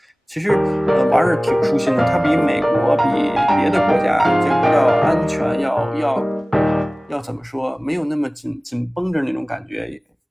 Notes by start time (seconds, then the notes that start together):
0.49 D#2 G3 G4 A#4
0.86 G3 A#3 D#4 A#4 D5
1.11 G#4 C5
1.24 A#2
1.47 G4 A#4
1.61 G3 A#3 D#4
1.86 C5 D#5
1.98 F2 D5 F5
2.25 D5 F5
2.37 G#3 A#3 D4
2.62 A#4 D5
2.74 A#2
2.99 F5 A#5
3.12 G#3 A#3 D4
3.36 F5 G#5
3.48 G2 G5 A#5
3.75 D5 F5
3.87 G3 A#3 D#4 D#5 G5
4.20 A#5
4.25 G#2 F3 C4 F4 C5 F5
4.50 F5 G#5
4.63 A#2 G#3 A#3 D4 D#5 G5
4.88 D5 F5
5.02 D#2 G3 A#4 D#5
5.40 G3 A#3 D#4
5.77 A#2
6.16 G3 A#3 D#4
6.53 D#2 A#2 G3 A#3 D#4 G4